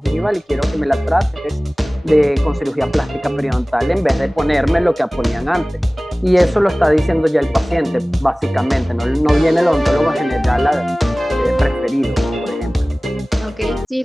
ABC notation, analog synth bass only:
X:1
M:4/4
L:1/16
Q:1/4=104
K:Bbmix
V:1 name="Analog synth bass" clef=bass
B,,,2 z B,,, C,,2 D,,3 z D,,2 C,,2 =B,,,2 | B,,,2 z B,,, C,,2 D,,3 z C,,2 C,,2 F,,,2- | F,,,2 z F,,, F,,,2 A,,,3 z B,,,2 B,,,2 _D,,2 | C,,2 z C,, C,,2 F,,3 z G,,2 F,,2 =B,,,2 |
B,,, z2 B,,, B,,2 z B,,, D,,2 F,,2 B,, z B,,, =B,,, | B,,, z2 C,, B,,2 z B,,, D,,2 C,,2 z2 F,,,2 |]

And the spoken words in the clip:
gingival y quiero que me la trates de, con cirugía plástica periodontal en vez de ponerme lo que ponían antes. Y eso lo está diciendo ya el paciente, básicamente, no, no viene el odontólogo general eh, referido, por ejemplo. Ok, sí,